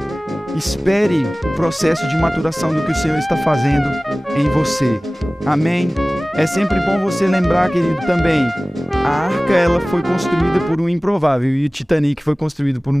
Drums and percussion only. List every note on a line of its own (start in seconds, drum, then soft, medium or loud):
0.08 snare soft
0.28 snare soft
0.47 snare soft
0.58 snare soft
0.66 kick medium
0.77 snare soft
0.86 snare soft
1.03 snare soft
1.23 snare soft
1.33 snare soft
1.43 kick medium
1.52 snare soft
1.62 snare soft
1.81 snare soft
2.01 snare soft
2.12 snare soft
2.19 kick medium
2.31 snare soft
2.38 snare soft
2.57 snare soft
2.68 snare soft
2.76 snare soft
2.88 snare soft
2.95 kick medium
3.05 snare soft
3.15 snare soft
3.34 snare soft
3.53 snare soft
3.62 snare soft
3.71 kick medium
3.82 snare soft
3.92 snare soft
4.10 snare soft
4.29 snare soft
4.38 snare soft
4.46 kick medium
4.56 snare soft
4.66 snare soft
4.84 snare soft
5.03 snare soft
5.14 snare soft
5.21 kick loud
5.40 snare soft
5.50 snare soft
5.59 snare soft
5.78 snare soft
5.88 snare soft
5.96 kick loud
6.07 snare soft
6.15 snare soft
6.33 snare soft
6.52 snare soft
6.62 snare soft
6.70 kick medium
6.80 snare soft
6.89 snare soft
7.07 snare soft
7.25 snare soft
7.35 snare soft
7.44 kick loud
7.53 snare soft
7.62 snare soft
7.80 snare soft
8.00 snare soft
8.11 snare soft
8.19 kick medium
8.29 snare soft
8.37 snare soft
8.48 snare soft
8.56 snare soft
8.75 snare soft
8.93 kick loud
9.12 snare soft
9.30 snare soft
9.49 snare soft
9.67 kick medium
9.86 snare soft
10.04 snare soft
10.22 snare soft
10.40 kick medium
10.58 snare soft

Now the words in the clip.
Espere o processo de maturação do que o Senhor está fazendo em você. Amém? É sempre bom você lembrar, querido, também. A arca ela foi construída por um improvável e o Titanic foi construído por um